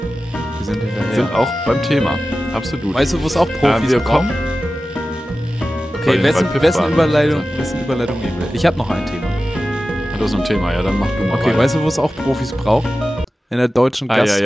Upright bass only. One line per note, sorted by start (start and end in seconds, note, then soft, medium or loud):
0.03 0.29 A#1 medium
0.36 0.62 D#2 medium
0.69 1.21 A#1 loud
1.34 1.60 F2 medium
1.67 1.93 A#1 medium
2.00 2.52 F1 loud
2.66 2.92 C2 medium
2.99 3.25 F1 medium
3.32 3.84 F1 medium
3.97 4.23 C2 medium
4.30 4.56 F1 loud
4.63 5.15 D#2 medium
5.29 5.55 A#1 loud
5.62 5.88 D#2 medium
5.94 6.47 A#1 loud
6.60 6.86 F2 medium
6.93 7.19 A#1 medium
7.26 7.79 F1 loud
7.92 8.18 C2 medium
8.24 8.51 F1 medium
8.56 9.09 F1 loud
9.23 9.49 G#1 medium
9.56 9.82 G#1 medium
9.89 10.42 F1 loud
10.55 10.81 G#1 medium
10.88 11.14 G#1 medium
11.20 11.73 A#1 loud
11.87 12.13 C#2 medium
12.19 12.46 C#2 medium
12.53 13.05 A#1 loud
13.19 13.24 C#2 medium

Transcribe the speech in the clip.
wir sind hinterher. sind auch beim Thema. Absolut. weißt du, wo es auch Profis kommen- Bei Okay, wessen, wessen, Überleitung, wessen Überleitung nehmen wir? Ich habe noch ein Thema. Ah, Du hast noch ein Thema, ja, dann mach du mal Okay, weiter. weißt du, wo es auch Profis braucht? In der deutschen Gastro.